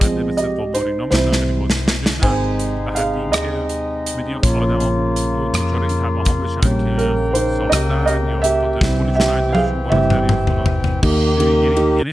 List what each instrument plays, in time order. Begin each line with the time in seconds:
Already playing: upright piano G#4 D#5
0.01 fingered electric bass C2, upright piano F3 G#3 C4, kick, closed hi-hat
0.37 upright piano G4 D#5, closed hi-hat
0.74 upright piano D#4 C5, closed hi-hat
1.11 fingered electric bass C2, upright piano E3 G3 C4 E4 C5, snare
1.32 snare
1.70 snare
1.88 snare
2.06 snare
2.22 fingered electric bass G#1, harmonium C3 G#3 D#4, upright piano D#3 G#3 C4 C5 G#5, kick, splash
2.59 closed hi-hat
2.95 upright piano G#4 F5, closed hi-hat
3.32 fingered electric bass D#2, upright piano G#4 D#5, cross-stick, closed hi-hat
3.69 closed hi-hat
4.06 closed hi-hat
4.41 fingered electric bass A#1, harmonium C#3 A#3 F4, upright piano F3 A#3 C#4 F4 C#5, kick, closed hi-hat
4.80 closed hi-hat
5.16 closed hi-hat
5.53 fingered electric bass F2, cross-stick, closed hi-hat
5.89 closed hi-hat
6.25 kick, closed hi-hat
6.62 fingered electric bass A#1, upright piano G3 A#3 C#4, harmonium A#3 G5, kick, closed hi-hat
6.98 upright piano C#4 A#4, closed hi-hat
7.33 upright piano D#4 C5, closed hi-hat
7.69 fingered electric bass C#2, upright piano G4 D#5, cross-stick, closed hi-hat
8.06 upright piano G4 D#5, closed hi-hat
8.42 upright piano G4 E5, closed hi-hat
8.80 fingered electric bass C2, harmonium E3 C4, upright piano G3 C4 E4, kick, snare
9.15 upright piano G4 E5
9.20 snare
9.53 upright piano G#4 F5, high tom
9.89 fingered electric bass G1, upright piano G3 C4 E4 G4 E5, mid tom
10.10 mid tom
10.29 mid tom
10.47 floor tom
10.66 floor tom
10.84 floor tom
11.02 fingered electric bass D#2, harmonium D#3 A#3 G4, upright piano A#3 D#4 G4, kick, crash
11.39 upright piano A#3 D#4 G4, ride
11.76 upright piano A#3 D#4 G4, ride